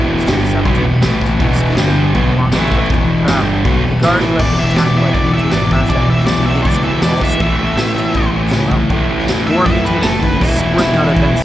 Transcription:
Already playing: picked electric bass E1, distorted electric guitar E2 B2 E3
0.18 snare
0.27 picked electric bass G1, distorted electric guitar G2 D3 G3, snare, tambourine, crash
0.65 picked electric bass B1, distorted electric guitar B2 F#3 B3, kick, crash
0.83 picked electric bass E1, distorted electric guitar E2 B2
1.01 picked electric bass A1, distorted electric guitar A2 E3 A3, snare, tambourine, crash
1.21 kick, snare
1.40 picked electric bass E1, distorted electric guitar E2 B2 E3, kick, crash
1.69 snare
1.76 picked electric bass G1, distorted electric guitar G2 D3 G3, snare, tambourine, crash
2.14 picked electric bass B1, distorted electric guitar B2 F#3 B3, kick, crash
2.34 picked electric bass E1, distorted electric guitar E2 B2
2.51 picked electric bass A1, distorted electric guitar A2 E3 A3, snare, tambourine, crash
2.72 kick, snare
2.90 picked electric bass E1, distorted electric guitar E2 B2 E3, kick, crash
3.27 picked electric bass G1, distorted electric guitar G2 D3 G3, snare, tambourine, crash
3.65 picked electric bass B1, distorted electric guitar B2 F#3 B3, kick, crash
3.84 picked electric bass E1, distorted electric guitar E2 B2
4.02 picked electric bass A1, distorted electric guitar A2 E3 A3, snare, tambourine
4.20 snare
4.39 picked electric bass E1, distorted electric guitar E2 B2, lead electric guitar D5, kick, crash
4.44 distorted electric guitar E3
4.58 distorted electric guitar B2 E3, lead electric guitar E5
4.67 snare
4.76 picked electric bass E1, distorted electric guitar E2 B2, lead electric guitar D5, snare, tambourine, crash
4.80 distorted electric guitar E3
4.96 distorted electric guitar B2 E3, lead electric guitar E5
5.14 picked electric bass E1, distorted electric guitar E2 B2 E3, lead electric guitar D5, kick, crash
5.33 distorted electric guitar B2 E3, lead electric guitar E5
5.52 picked electric bass G#1, distorted electric guitar E2 B2, lead electric guitar D5, snare, tambourine, crash
5.56 distorted electric guitar E3
5.71 distorted electric guitar B2 E3, lead electric guitar E5, kick, snare
5.89 picked electric bass E1, distorted electric guitar E2 B2 E3, lead electric guitar D5, kick, crash
6.08 distorted electric guitar B2 E3, lead electric guitar E5
6.18 snare
6.26 picked electric bass B1, distorted electric guitar E2 B2, lead electric guitar D5, snare, tambourine, crash
6.30 distorted electric guitar E3
6.46 distorted electric guitar E3, lead electric guitar E5
6.50 distorted electric guitar B2
6.63 picked electric bass C#2, distorted electric guitar E2, lead electric guitar D5, kick, crash
6.67 distorted electric guitar B2 E3
6.84 distorted electric guitar B2 E3, lead electric guitar E5
7.02 picked electric bass E2, distorted electric guitar E2 B2 E3, lead electric guitar D5, snare, tambourine, crash
7.20 distorted electric guitar E3, lead electric guitar E5, kick, snare
7.25 distorted electric guitar B2
7.39 picked electric bass A1, distorted electric guitar A2 E3 A3, lead electric guitar E5, kick, crash
7.59 distorted electric guitar E3 A3
7.76 picked electric bass A1, distorted electric guitar A2 E3 A3, snare, tambourine, crash
7.96 distorted electric guitar E3 A3
8.14 picked electric bass A1, distorted electric guitar A2 E3 A3, kick, crash
8.33 distorted electric guitar E3 A3
8.51 picked electric bass C#2, distorted electric guitar A2 E3 A3, snare, tambourine, crash
8.70 distorted electric guitar E3 A3, kick
8.90 picked electric bass A1, distorted electric guitar A2 E3 A3, kick, crash
9.08 distorted electric guitar E3 A3
9.19 snare
9.27 picked electric bass E2, distorted electric guitar A2 E3 A3, snare, tambourine, crash
9.45 distorted electric guitar E3 A3, lead electric guitar E5
9.64 picked electric bass F#2, distorted electric guitar A2 E3 A3, lead electric guitar E5, kick, crash
9.83 distorted electric guitar E3 A3, lead electric guitar B4
10.02 picked electric bass F#1, distorted electric guitar A2 E3 A3, lead electric guitar A4, snare, tambourine, crash
10.21 distorted electric guitar E3 A3, lead electric guitar B4, kick, snare
10.39 picked electric bass E1, distorted electric guitar E2 B2 E3, lead electric guitar E4, kick, crash
10.58 distorted electric guitar B2 E3, lead electric guitar E4
10.77 picked electric bass E1, distorted electric guitar E2 B2 E3, snare, tambourine, crash
10.96 distorted electric guitar B2 E3
11.15 picked electric bass E1, distorted electric guitar E2 B2 E3, kick, crash
11.34 distorted electric guitar B2 E3

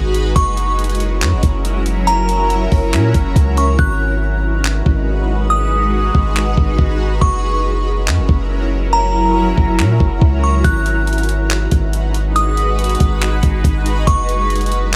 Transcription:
Already playing: 808-style bass G#1, ambient pad G#3 D#4 F#4 B4
0.14 closed hi-hat
0.36 808-style bass F#1, ambient pad F#3 C#4 E4 A#4, synth bell C#6, kick, closed hi-hat
0.57 closed hi-hat
0.79 closed hi-hat
0.84 closed hi-hat
0.89 closed hi-hat
0.95 closed hi-hat
1.00 closed hi-hat
1.21 808-style bass F#2, clap, closed hi-hat
1.32 808-style bass F#1
1.43 808-style bass F#1, kick, closed hi-hat
1.65 closed hi-hat
1.86 closed hi-hat
2.07 synth bell A#5, closed hi-hat
2.29 closed hi-hat
2.50 closed hi-hat
2.72 808-style bass F#1, kick, open hi-hat
2.93 808-style bass A#2, clap, closed hi-hat
3.14 808-style bass F#1, kick, closed hi-hat
3.36 808-style bass C#2, kick, closed hi-hat
3.57 synth bell C#6, closed hi-hat
3.79 808-style bass G#1, ambient pad G#3 D#4 F#4 B4, synth bell F#6, kick
4.65 clap
4.86 808-style bass G#1, kick
5.50 synth bell D#6
6.15 808-style bass G#1, kick
6.37 clap
6.57 808-style bass G#1, kick
6.79 808-style bass G#1, kick
7.21 808-style bass F#1, ambient pad F#3 C#4 E4 A#4, synth bell C#6, kick
8.07 808-style bass F#2, clap
8.18 808-style bass F#1
8.29 808-style bass F#1, kick
8.93 synth bell A#5
9.58 808-style bass F#1, kick
9.79 808-style bass A#2, clap
10.00 808-style bass F#1, kick
10.21 808-style bass C#2, kick
10.44 synth bell C#6
10.64 808-style bass G#1, ambient pad G#3 D#4 F#4 B4, synth bell F#6, kick, closed hi-hat
10.86 closed hi-hat
11.07 closed hi-hat
11.13 closed hi-hat
11.18 closed hi-hat
11.23 closed hi-hat
11.29 closed hi-hat
11.50 clap, closed hi-hat
11.71 808-style bass G#1, kick, closed hi-hat
11.93 closed hi-hat
12.14 closed hi-hat
12.36 synth bell D#6, closed hi-hat
12.57 closed hi-hat
12.79 closed hi-hat
12.84 closed hi-hat
12.89 closed hi-hat
12.95 closed hi-hat
13.00 808-style bass G#1, kick, closed hi-hat
13.21 clap, closed hi-hat
13.43 808-style bass G#1, kick, closed hi-hat
13.64 808-style bass G#1, kick, closed hi-hat
13.86 closed hi-hat
14.07 808-style bass F#1, ambient pad F#3 C#4 E4 A#4, synth bell C#6, kick, closed hi-hat
14.29 closed hi-hat
14.50 closed hi-hat
14.56 closed hi-hat
14.61 closed hi-hat
14.66 closed hi-hat
14.72 closed hi-hat

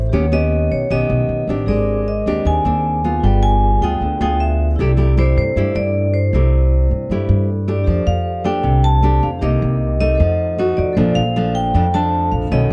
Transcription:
Already playing: upright bass A1, nylon-string guitar A2, vibraphone A4 C5 E5
0.10 nylon-string guitar D#3 B3 C#4 G4, vibraphone G4 B4
0.14 upright bass D#2, vibraphone C#5 F#5
0.32 nylon-string guitar B3 C#4 G4, vibraphone D#5
0.72 upright bass B1, vibraphone C#5
0.90 upright bass B1, nylon-string guitar D#3 B3 C#4 G4, vibraphone D#5
1.10 upright bass B1
1.29 upright bass B1
1.47 upright bass A1, nylon-string guitar C4 D4 G4
1.66 upright bass G#1, nylon-string guitar G#3, vibraphone G#4 A#4 D5
1.71 vibraphone C5 D6
2.08 vibraphone D#5
2.26 upright bass D#2, nylon-string guitar C4 D4 G4
2.45 upright bass D#2, nylon-string guitar D#3, vibraphone G#5
2.65 upright bass D#2, nylon-string guitar C4 D4
3.04 nylon-string guitar B3 F4
3.20 upright bass G1, nylon-string guitar G3, vibraphone F4 G#4 G5
3.25 vibraphone B4 D5
3.43 vibraphone G#5
3.81 upright bass D2, nylon-string guitar B3 F4 G#4, vibraphone G5
4.00 upright bass D2, nylon-string guitar D3
4.21 upright bass D2, nylon-string guitar B3 F4 G#4, vibraphone G5
4.40 vibraphone E5
4.76 upright bass C2, nylon-string guitar C3, vibraphone E4 G4 A4
4.80 nylon-string guitar A3 E4 G4, vibraphone D5
4.97 nylon-string guitar A3 E4 G4
5.17 nylon-string guitar A3 E4 G4, vibraphone C5
5.37 upright bass G2, vibraphone C5
5.56 upright bass G2, nylon-string guitar G2 A3 E4 G4
5.75 upright bass G2, vibraphone D5
6.14 vibraphone C5
6.33 upright bass C2, nylon-string guitar C3 A3 E4 G4
6.91 upright bass G2
7.10 upright bass G2, nylon-string guitar G2 A3 E4 G4
7.29 upright bass G2
7.68 nylon-string guitar A3 D4 G4, vibraphone D5
7.84 upright bass F2, nylon-string guitar F3, vibraphone G4 A4
7.88 vibraphone C5 D5
8.07 upright bass F2, vibraphone F5
8.44 nylon-string guitar A3 D4 G4, vibraphone G5
8.63 upright bass C2, nylon-string guitar C3
8.84 vibraphone A5
9.02 nylon-string guitar A3 D4 G4
9.21 upright bass F2, vibraphone G4 A4 C5 D5 F5
9.39 upright bass C2, nylon-string guitar C3 A#3 D#4 G4, vibraphone G4 A#4 D#5
9.43 vibraphone D#5 D6
9.62 upright bass C2
10.00 nylon-string guitar A3 D#4, vibraphone D#5
10.15 vibraphone A4 C5
10.20 upright bass F2, nylon-string guitar F3, vibraphone D#5 F#5
10.58 nylon-string guitar A3 D#4 F#4
10.77 upright bass F2, vibraphone D5
10.93 upright bass A#1, nylon-string guitar A#2 F3, vibraphone A4 C5 D5
10.97 nylon-string guitar A3 D4, vibraphone F5
11.15 upright bass A#1, vibraphone F5
11.36 nylon-string guitar F3 A3 D4
11.55 vibraphone G5
11.74 upright bass F2, nylon-string guitar F2 F3 A3 D4
11.92 nylon-string guitar F3 A3 D4, vibraphone A4 C5 D5 F5 A5
12.32 upright bass A#1, vibraphone F5
12.47 nylon-string guitar B2, vibraphone A4 C#5 D#5
12.51 upright bass B1, nylon-string guitar D#3 A3 C#4, vibraphone D#5 F#5

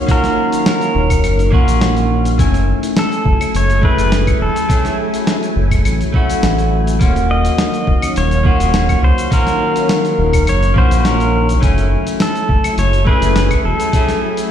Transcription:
Already playing: string machine D#3 F#3 C#4 F5, pedal steel guitar C#5
0.07 clean electric guitar A#3 C#4 F4 F#4, kick, open hi-hat, cabasa
0.11 pedal steel guitar A#4
0.24 snare, open hi-hat, cabasa
0.52 open hi-hat, cabasa
0.66 pedal steel guitar A#4, snare, open hi-hat, cabasa
0.81 open hi-hat, cabasa
0.95 analog synth bass D#1
1.10 kick, open hi-hat, cabasa, claves
1.24 analog synth bass F#1, open hi-hat, cabasa, claves
1.39 open hi-hat, cabasa
1.51 analog synth bass A#1, clean electric guitar A#3 C#4 F4 F#4, kick
1.68 analog synth bass A#1, open hi-hat, cabasa
1.81 snare, open hi-hat, cabasa
1.97 open hi-hat, cabasa
2.25 open hi-hat, cabasa
2.38 analog synth bass F#1, string machine F#3 A3 E4 G#5, clean electric guitar A3 C#4 E4 G#5, kick, open hi-hat, cabasa
2.54 open hi-hat, cabasa
2.83 open hi-hat, cabasa
2.97 pedal steel guitar A4, snare, open hi-hat, cabasa
3.12 open hi-hat, cabasa
3.25 analog synth bass F#1, kick
3.41 open hi-hat, cabasa, claves
3.54 analog synth bass F#1, pedal steel guitar C#5, open hi-hat, cabasa
3.70 open hi-hat, cabasa
3.81 clean electric guitar A3 C#4 E4 G#4, pedal steel guitar B4, kick
3.98 analog synth bass F#1, open hi-hat, cabasa
4.12 snare, open hi-hat, cabasa
4.27 kick, open hi-hat, cabasa, claves
4.41 analog synth bass E1, pedal steel guitar A4
4.56 open hi-hat, cabasa
4.69 clean electric guitar A3 C#4 E4 G#4, kick, open hi-hat, cabasa
4.85 snare, open hi-hat, cabasa
5.14 open hi-hat, cabasa
5.27 snare, open hi-hat, cabasa
5.43 open hi-hat, cabasa
5.56 analog synth bass F#1
5.71 kick, open hi-hat, cabasa, claves
5.85 analog synth bass A1, open hi-hat, cabasa, claves
6.01 open hi-hat, cabasa
6.12 clean electric guitar A3 C#4 E4 F#4, kick
6.30 open hi-hat, cabasa
6.43 analog synth bass A1, snare, open hi-hat, cabasa
6.58 open hi-hat, cabasa
6.87 open hi-hat, cabasa
6.99 analog synth bass D#1, string machine D#3 F#3 C#4 F5, clean electric guitar A#3 C#4 F4 F#4, kick, open hi-hat, cabasa
7.16 open hi-hat, cabasa
7.31 pedal steel guitar D#5
7.45 open hi-hat, cabasa
7.58 snare, open hi-hat, cabasa
7.74 open hi-hat, cabasa
7.87 analog synth bass D#1, kick
8.02 open hi-hat, cabasa, claves
8.16 analog synth bass D#1, pedal steel guitar C#5, open hi-hat, cabasa
8.31 open hi-hat, cabasa
8.44 clean electric guitar A#3 C#4 F4 F#4, kick
8.60 analog synth bass D#1, open hi-hat, cabasa
8.74 snare, open hi-hat, cabasa
8.89 kick, open hi-hat, cabasa, claves
9.03 analog synth bass C#2, pedal steel guitar C5
9.18 open hi-hat, cabasa
9.31 clean electric guitar A#3 C#4 F4 F#4, pedal steel guitar A#4, kick, open hi-hat, cabasa
9.47 snare, open hi-hat, cabasa
9.76 open hi-hat, cabasa
9.89 snare, open hi-hat, cabasa
10.05 open hi-hat, cabasa
10.18 analog synth bass D#1
10.33 kick, open hi-hat, cabasa, claves
10.47 analog synth bass F#1, pedal steel guitar C#5, open hi-hat, cabasa, claves
10.62 open hi-hat, cabasa
10.74 analog synth bass A#1, clean electric guitar A#3 C#4 F4 F#4, kick
10.78 pedal steel guitar C5
10.91 analog synth bass A#1, open hi-hat, cabasa
11.00 pedal steel guitar C5
11.05 pedal steel guitar A#4, snare, open hi-hat, cabasa
11.20 open hi-hat, cabasa
11.49 open hi-hat, cabasa
11.61 analog synth bass F#1, string machine F#3 A3 E4 G#5, clean electric guitar A3 C#4 E4 G#5, kick, open hi-hat, cabasa
11.78 open hi-hat, cabasa
12.07 open hi-hat, cabasa
12.20 pedal steel guitar A4, snare, open hi-hat, cabasa
12.35 open hi-hat, cabasa
12.49 analog synth bass F#1, kick
12.64 open hi-hat, cabasa, claves
12.78 analog synth bass F#1, pedal steel guitar C#5, open hi-hat, cabasa
12.93 open hi-hat, cabasa
13.05 clean electric guitar A3 C#4 E4 G#4, pedal steel guitar B4, kick
13.22 analog synth bass F#1, open hi-hat, cabasa
13.36 snare, open hi-hat, cabasa
13.51 kick, open hi-hat, cabasa, claves
13.64 analog synth bass E1, pedal steel guitar A4
13.80 open hi-hat, cabasa
13.92 clean electric guitar A3 C#4 E4 G#4, kick, open hi-hat, cabasa
14.08 snare, open hi-hat, cabasa
14.37 open hi-hat, cabasa

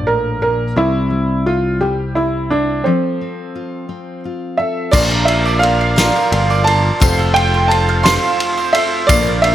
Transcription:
Already playing: picked electric bass A#1, steel-string acoustic guitar F3 D4 F4
0.07 steel-string acoustic guitar A2, upright piano A#4
0.42 steel-string acoustic guitar A#2, upright piano A#4
0.76 picked electric bass C2, steel-string acoustic guitar C3 C4, upright piano E4
1.10 steel-string acoustic guitar G3
1.46 steel-string acoustic guitar C4, upright piano F4
1.81 steel-string acoustic guitar G3, upright piano G4
2.15 steel-string acoustic guitar C4, upright piano E4
2.50 upright piano D4, steel-string acoustic guitar E4
2.84 steel-string acoustic guitar F3 A4, upright piano C4
3.21 steel-string acoustic guitar C4
3.55 steel-string acoustic guitar F4
3.89 steel-string acoustic guitar C4
4.25 steel-string acoustic guitar F4
4.57 steel-string acoustic guitar A4, upright piano E5
4.91 picked electric bass A#1, grand piano A#1 A#2 F3 D4 A#4, steel-string acoustic guitar A#2 D3 F3 A#3 D4 A#4, harmonium A#3 D4 F4, mandolin F4, upright piano D5, kick, crash, tambourine
4.96 grand piano D5
5.11 mandolin A#4
5.25 mandolin F4, upright piano E5, ride
5.45 mandolin D5, tambourine
5.59 steel-string acoustic guitar F3 A#3 D4, mandolin F4, upright piano F5
5.63 steel-string acoustic guitar A#4, ride
5.81 mandolin F5
5.96 steel-string acoustic guitar A#2 D3 F3 A#3 D4 A#4, mandolin F4, snare, ride, tambourine
6.16 mandolin A#4, tambourine
6.32 picked electric bass G1, mandolin F4, ride
6.50 mandolin D5, tambourine
6.64 steel-string acoustic guitar F3 A#3 D4 A#4, mandolin F4, upright piano A5, ride
6.99 grand piano F1 F2 F3 C4 A4 C5, picked electric bass F1, steel-string acoustic guitar F3 C4 F4 A4, harmonium A3 C4 F4, mandolin F4, kick, ride, tambourine
7.19 mandolin A4
7.34 mandolin F4, upright piano G5, ride
7.54 mandolin C5
7.68 steel-string acoustic guitar F3 C4, mandolin F4, upright piano A5, ride
7.72 steel-string acoustic guitar F4 A4
7.89 mandolin F5
8.03 steel-string acoustic guitar F3 C4 F4 A4, mandolin F4, upright piano C6, snare, ride, tambourine
8.23 mandolin A4, tambourine
8.40 mandolin F4, ride
8.58 mandolin C5, tambourine
8.73 steel-string acoustic guitar C4 F4 A4, mandolin F4, upright piano E5, ride
9.07 grand piano A#1 A#2 F3 D4 A#4, picked electric bass A#1, steel-string acoustic guitar A#2 D3 F3 A#3, harmonium A#3 D4, mandolin F4, upright piano D5, kick, ride, tambourine
9.11 steel-string acoustic guitar D4 A#4, grand piano D5
9.27 mandolin A#4
9.42 mandolin F4, upright piano E5, ride

